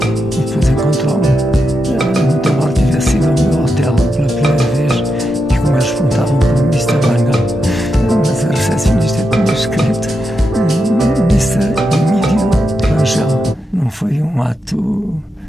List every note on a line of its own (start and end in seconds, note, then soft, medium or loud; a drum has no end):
0.00 1.23 A1 loud
0.00 1.30 A2 medium
0.00 1.85 G3 medium
0.00 0.33 C4 medium
0.00 0.76 E4 medium
0.00 0.77 G4 medium
0.00 0.78 A4 medium
0.00 1.26 C5 loud
0.00 cross-stick loud
0.00 closed hi-hat medium
0.00 tambourine soft
0.00 shaker medium
0.16 shaker medium
0.32 0.94 C4 medium
0.32 closed hi-hat medium
0.32 tambourine soft
0.32 shaker medium
0.47 shaker medium
0.62 3.07 E4 medium
0.62 kick loud
0.62 closed hi-hat medium
0.62 tambourine medium
0.62 shaker medium
0.76 1.20 E4 medium
0.76 1.21 G4 medium
0.76 1.24 A4 medium
0.76 1.23 D5 loud
0.76 shaker soft
0.93 2.15 C4 medium
0.93 closed hi-hat medium
0.93 tambourine medium
0.93 shaker medium
1.08 shaker medium
1.22 1.48 C2 loud
1.22 1.53 C3 medium
1.22 1.86 E4 loud
1.22 1.86 G4 medium
1.22 1.86 B4 medium
1.22 1.87 D5 loud
1.22 closed hi-hat medium
1.22 tambourine medium
1.22 shaker medium
1.39 shaker medium
1.54 1.91 C2 loud
1.54 3.98 C3 medium
1.54 kick loud
1.54 closed hi-hat medium
1.54 tambourine medium
1.54 shaker medium
1.68 shaker medium
1.85 2.46 G3 medium
1.85 closed hi-hat medium
1.85 shaker medium
1.98 2.12 B2 medium
1.98 3.00 E4 medium
1.98 3.00 G4 medium
1.98 3.00 B4 medium
1.98 3.01 E5 loud
1.98 cross-stick loud
1.98 shaker medium
2.14 2.40 C3 medium
2.14 2.77 B3 medium
2.14 cross-stick medium
2.14 closed hi-hat medium
2.14 tambourine loud
2.14 shaker medium
2.30 shaker medium
2.45 2.70 B2 medium
2.45 4.05 G3 medium
2.45 cross-stick medium
2.45 closed hi-hat medium
2.45 tambourine soft
2.45 shaker medium
2.61 shaker medium
2.76 3.01 C3 loud
2.76 3.37 B3 medium
2.76 kick loud
2.76 closed hi-hat medium
2.76 tambourine soft
2.76 shaker medium
2.91 shaker medium
3.06 3.31 C2 medium
3.06 3.67 E4 medium
3.06 kick loud
3.06 cross-stick loud
3.06 closed hi-hat medium
3.06 tambourine medium
3.06 shaker medium
3.20 3.84 E4 medium
3.20 3.85 G4 medium
3.20 3.85 B4 medium
3.20 3.85 E5 loud
3.20 shaker medium
3.37 3.49 D2 medium
3.37 4.05 B3 medium
3.37 closed hi-hat medium
3.37 tambourine medium
3.37 shaker medium
3.52 shaker medium
3.67 3.92 G1 medium
3.67 4.04 E4 medium
3.67 closed hi-hat medium
3.67 tambourine medium
3.67 shaker medium
3.83 shaker soft
3.97 4.35 A#1 loud
3.97 4.35 F4 medium
3.97 4.36 A4 medium
3.97 4.36 C5 medium
3.97 4.37 D5 medium
3.97 kick loud
3.97 closed hi-hat medium
3.97 tambourine medium
3.97 shaker medium
4.12 shaker medium
4.28 4.89 A#3 medium
4.28 closed hi-hat medium
4.28 tambourine soft
4.28 shaker medium
4.43 4.68 C2 medium
4.43 5.44 F4 medium
4.43 5.44 A4 medium
4.43 5.45 C5 medium
4.43 5.45 D5 loud
4.43 cross-stick loud
4.43 shaker medium
4.58 5.19 D4 medium
4.58 cross-stick medium
4.58 closed hi-hat medium
4.58 tambourine loud
4.58 shaker medium
4.74 shaker soft
4.88 5.39 A#1 loud
4.88 6.72 A#3 medium
4.88 cross-stick loud
4.88 closed hi-hat medium
4.88 tambourine soft
4.88 shaker medium
5.05 shaker medium
5.19 5.80 D4 medium
5.19 closed hi-hat medium
5.19 tambourine soft
5.19 shaker medium
5.35 shaker medium
5.49 5.99 A#1 loud
5.49 6.11 A4 medium
5.49 kick loud
5.49 closed hi-hat medium
5.49 tambourine medium
5.49 shaker medium
5.64 6.28 F4 loud
5.64 6.29 A4 medium
5.64 6.29 C5 medium
5.64 5.73 C#5 medium
5.64 shaker medium
5.74 6.33 D5 loud
5.80 7.02 D4 medium
5.80 closed hi-hat medium
5.80 tambourine medium
5.80 shaker medium
5.96 shaker medium
6.11 6.36 A1 loud
6.11 7.93 A4 medium
6.11 closed hi-hat medium
6.11 tambourine soft
6.11 shaker medium
6.26 shaker medium
6.41 6.79 A#1 loud
6.41 8.84 A#2 medium
6.41 6.79 F4 medium
6.41 6.80 A4 medium
6.41 6.80 C5 medium
6.41 6.80 D5 medium
6.41 kick loud
6.41 closed hi-hat medium
6.41 tambourine soft
6.41 shaker medium
6.56 shaker medium
6.72 7.32 A#3 medium
6.72 closed hi-hat medium
6.72 tambourine soft
6.72 shaker medium
6.86 7.00 A#2 medium
6.86 7.88 F4 medium
6.86 7.88 A4 medium
6.86 7.88 C5 medium
6.86 7.89 D5 medium
6.86 cross-stick loud
6.86 shaker medium
7.02 7.27 A#2 loud
7.02 7.62 D4 medium
7.02 cross-stick medium
7.02 closed hi-hat medium
7.02 tambourine medium
7.02 shaker medium
7.17 shaker soft
7.33 7.58 G2 medium
7.33 8.92 A#3 medium
7.33 cross-stick medium
7.33 closed hi-hat medium
7.33 tambourine soft
7.33 shaker medium
7.48 shaker medium
7.63 7.88 F2 loud
7.63 8.22 D4 medium
7.63 closed hi-hat medium
7.63 tambourine soft
7.63 shaker medium
7.79 shaker medium
7.93 8.43 A#1 loud
7.93 8.53 A4 medium
7.93 kick loud
7.93 closed hi-hat medium
7.93 tambourine medium
7.93 shaker medium
8.09 8.72 F4 loud
8.09 8.73 A4 medium
8.09 8.73 C5 medium
8.09 8.74 E5 loud
8.09 shaker medium
8.23 8.91 D4 medium
8.23 closed hi-hat medium
8.23 tambourine medium
8.23 shaker medium
8.40 shaker medium
8.54 8.85 G1 medium
8.54 9.19 A4 medium
8.54 closed hi-hat medium
8.54 tambourine soft
8.54 shaker medium
8.71 shaker medium
8.84 9.23 A1 loud
8.84 11.05 A2 medium
8.84 9.23 G4 medium
8.84 9.24 A4 medium
8.84 9.24 C5 medium
8.84 9.25 E5 loud
8.84 kick loud
8.84 closed hi-hat medium
8.84 tambourine soft
8.84 shaker medium
9.01 shaker medium
9.16 9.76 G3 medium
9.16 closed hi-hat medium
9.16 tambourine soft
9.16 shaker medium
9.31 9.56 A#1 loud
9.31 10.32 G4 medium
9.31 10.32 A4 medium
9.31 10.33 C5 medium
9.31 10.33 E5 loud
9.31 cross-stick medium
9.31 shaker medium
9.46 10.07 C4 medium
9.46 cross-stick medium
9.46 closed hi-hat medium
9.46 tambourine medium
9.46 shaker medium
9.63 shaker medium
9.77 10.96 A1 loud
9.77 11.60 G3 medium
9.77 cross-stick medium
9.77 closed hi-hat medium
9.77 tambourine soft
9.77 shaker medium
9.93 shaker medium
10.07 10.68 C4 medium
10.07 closed hi-hat medium
10.07 tambourine soft
10.07 shaker medium
10.24 shaker medium
10.38 12.83 E4 medium
10.38 kick loud
10.38 closed hi-hat medium
10.38 tambourine medium
10.38 shaker medium
10.53 10.98 G4 medium
10.53 11.00 A4 medium
10.53 11.00 C5 medium
10.53 11.00 E5 loud
10.53 shaker medium
10.68 11.91 C4 medium
10.68 closed hi-hat medium
10.68 tambourine medium
10.68 shaker medium
10.85 shaker medium
10.99 11.24 C2 medium
10.99 11.29 C3 medium
10.99 11.62 G4 loud
10.99 11.63 B4 medium
10.99 11.63 D5 medium
10.99 11.63 E5 loud
10.99 closed hi-hat medium
10.99 tambourine medium
10.99 shaker medium
11.15 shaker medium
11.30 11.67 C2 loud
11.30 12.59 C3 medium
11.30 kick loud
11.30 closed hi-hat medium
11.30 tambourine medium
11.30 shaker medium
11.45 shaker medium
11.60 12.21 G3 medium
11.60 closed hi-hat medium
11.60 tambourine soft
11.60 shaker medium
11.75 11.89 B2 loud
11.75 12.49 G4 medium
11.75 11.91 B4 medium
11.75 11.92 D5 medium
11.75 11.92 G5 loud
11.75 cross-stick loud
11.75 shaker medium
11.91 12.16 C3 loud
11.91 12.59 B3 medium
11.91 cross-stick medium
11.91 closed hi-hat medium
11.91 tambourine medium
11.91 shaker medium
12.06 12.22 B4 medium
12.06 12.21 G5 medium
12.06 shaker soft
12.22 12.46 C2 medium
12.22 12.59 G3 medium
12.22 12.37 C5 medium
12.22 12.36 A5 medium
12.22 cross-stick medium
12.22 closed hi-hat medium
12.22 tambourine soft
12.22 shaker medium
12.37 12.67 D5 medium
12.37 12.66 B5 medium
12.37 shaker medium
12.51 12.77 A1 loud
12.51 13.55 A2 medium
12.51 12.89 G4 medium
12.51 12.90 A4 medium
12.51 12.90 C5 medium
12.51 12.91 E5 medium
12.51 kick loud
12.51 closed hi-hat medium
12.51 tambourine soft
12.51 shaker medium
12.68 shaker medium
12.82 13.32 G1 medium
12.82 13.43 E4 medium
12.82 kick medium
12.82 cross-stick medium
12.82 closed hi-hat medium
12.82 tambourine medium
12.82 shaker medium
12.97 13.55 G4 loud
12.97 13.55 A4 medium
12.97 13.55 C5 medium
12.97 13.55 E5 loud
12.97 shaker soft
13.13 13.55 C4 medium
13.13 closed hi-hat medium
13.13 tambourine medium
13.13 shaker medium
13.29 shaker medium
13.45 13.55 A1 loud
13.45 13.55 E4 medium
13.45 closed hi-hat medium
13.45 tambourine soft
13.45 shaker medium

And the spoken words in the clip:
E depois encontrou-me eh, muito embora tivesse ido ao meu hotel pela primeira vez e como eles perguntavam por Mr. Rangel, eh, mas a recepcionista tinha escrito eh, Mr. Emílio Rangel. Não foi um ato,